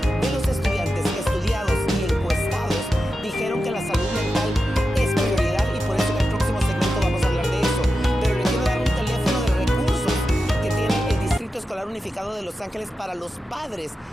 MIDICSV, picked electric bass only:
0, 0, Header, 1, 2, 480
1, 0, Start_track
1, 0, Tempo, 410116
1, 769, Time_signature, 4, 2, 24, 8
1, 13314, End_track
2, 0, Start_track
2, 0, Title_t, "Picked electric bass"
2, 0, Program_c, 0, 34
2, 31, Note_on_c, 0, 32, 84
2, 234, Note_off_c, 0, 32, 0
2, 272, Note_on_c, 0, 36, 69
2, 475, Note_off_c, 0, 36, 0
2, 517, Note_on_c, 0, 29, 78
2, 719, Note_off_c, 0, 29, 0
2, 752, Note_on_c, 0, 31, 87
2, 957, Note_off_c, 0, 31, 0
2, 1002, Note_on_c, 0, 31, 80
2, 1303, Note_off_c, 0, 31, 0
2, 1485, Note_on_c, 0, 31, 83
2, 1786, Note_off_c, 0, 31, 0
2, 1968, Note_on_c, 0, 31, 96
2, 2170, Note_off_c, 0, 31, 0
2, 2208, Note_on_c, 0, 34, 80
2, 2410, Note_off_c, 0, 34, 0
2, 2450, Note_on_c, 0, 29, 74
2, 2652, Note_off_c, 0, 29, 0
2, 2689, Note_on_c, 0, 31, 96
2, 2891, Note_off_c, 0, 31, 0
2, 2941, Note_on_c, 0, 31, 88
2, 3238, Note_off_c, 0, 31, 0
2, 3414, Note_on_c, 0, 31, 95
2, 3615, Note_off_c, 0, 31, 0
2, 4616, Note_on_c, 0, 32, 97
2, 4818, Note_off_c, 0, 32, 0
2, 4863, Note_on_c, 0, 32, 78
2, 5062, Note_off_c, 0, 32, 0
2, 5111, Note_on_c, 0, 32, 89
2, 5306, Note_off_c, 0, 32, 0
2, 5338, Note_on_c, 0, 32, 94
2, 5539, Note_off_c, 0, 32, 0
2, 5579, Note_on_c, 0, 32, 95
2, 5779, Note_off_c, 0, 32, 0
2, 5818, Note_on_c, 0, 44, 96
2, 6019, Note_off_c, 0, 44, 0
2, 6064, Note_on_c, 0, 32, 87
2, 6262, Note_off_c, 0, 32, 0
2, 6291, Note_on_c, 0, 31, 66
2, 6495, Note_off_c, 0, 31, 0
2, 6535, Note_on_c, 0, 32, 106
2, 6737, Note_off_c, 0, 32, 0
2, 6793, Note_on_c, 0, 32, 90
2, 6987, Note_off_c, 0, 32, 0
2, 7025, Note_on_c, 0, 32, 89
2, 7222, Note_off_c, 0, 32, 0
2, 7257, Note_on_c, 0, 32, 102
2, 7457, Note_off_c, 0, 32, 0
2, 7495, Note_on_c, 0, 32, 99
2, 7696, Note_off_c, 0, 32, 0
2, 7741, Note_on_c, 0, 44, 89
2, 7939, Note_off_c, 0, 44, 0
2, 7994, Note_on_c, 0, 32, 95
2, 8186, Note_off_c, 0, 32, 0
2, 8220, Note_on_c, 0, 32, 78
2, 8418, Note_off_c, 0, 32, 0
2, 8460, Note_on_c, 0, 35, 99
2, 8658, Note_off_c, 0, 35, 0
2, 8703, Note_on_c, 0, 35, 97
2, 8899, Note_off_c, 0, 35, 0
2, 8949, Note_on_c, 0, 35, 95
2, 9142, Note_off_c, 0, 35, 0
2, 9170, Note_on_c, 0, 35, 100
2, 9371, Note_off_c, 0, 35, 0
2, 9411, Note_on_c, 0, 35, 100
2, 9611, Note_off_c, 0, 35, 0
2, 9656, Note_on_c, 0, 47, 91
2, 9853, Note_off_c, 0, 47, 0
2, 9906, Note_on_c, 0, 35, 98
2, 10099, Note_off_c, 0, 35, 0
2, 10137, Note_on_c, 0, 34, 86
2, 10333, Note_off_c, 0, 34, 0
2, 10374, Note_on_c, 0, 35, 99
2, 10571, Note_off_c, 0, 35, 0
2, 10614, Note_on_c, 0, 35, 89
2, 10811, Note_off_c, 0, 35, 0
2, 10844, Note_on_c, 0, 35, 96
2, 11044, Note_off_c, 0, 35, 0
2, 11088, Note_on_c, 0, 35, 96
2, 11286, Note_off_c, 0, 35, 0
2, 11329, Note_on_c, 0, 35, 86
2, 11566, Note_on_c, 0, 47, 94
2, 11584, Note_off_c, 0, 35, 0
2, 11764, Note_off_c, 0, 47, 0
2, 11806, Note_on_c, 0, 35, 87
2, 12004, Note_off_c, 0, 35, 0
2, 12046, Note_on_c, 0, 30, 83
2, 12243, Note_off_c, 0, 30, 0
2, 12285, Note_on_c, 0, 32, 98
2, 12482, Note_off_c, 0, 32, 0
2, 12512, Note_on_c, 0, 32, 86
2, 12714, Note_off_c, 0, 32, 0
2, 12745, Note_on_c, 0, 32, 99
2, 12949, Note_off_c, 0, 32, 0
2, 12998, Note_on_c, 0, 32, 98
2, 13197, Note_off_c, 0, 32, 0
2, 13233, Note_on_c, 0, 32, 101
2, 13314, Note_off_c, 0, 32, 0
2, 13314, End_track
0, 0, End_of_file